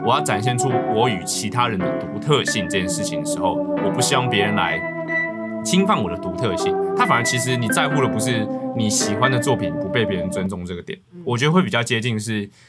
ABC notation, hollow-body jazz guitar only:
X:1
M:4/4
L:1/8
Q:"Swing" 1/4=92
K:Dmix
V:1 name="Hollow-body jazz guitar"
z2 [D,F,CE] z2 [D,F,CE] z2 | z3 [E,B,D]3 z2 | z8 | [D,F,CE] z2 [G,A,_E] z4 |]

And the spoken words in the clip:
我要展现出我与其他人的独特性这件事情的时候，我不希望别人来侵犯我的独特性。他反而其实你在乎的不是你喜欢的作品不被别人尊重这个点，我觉得会比较接近是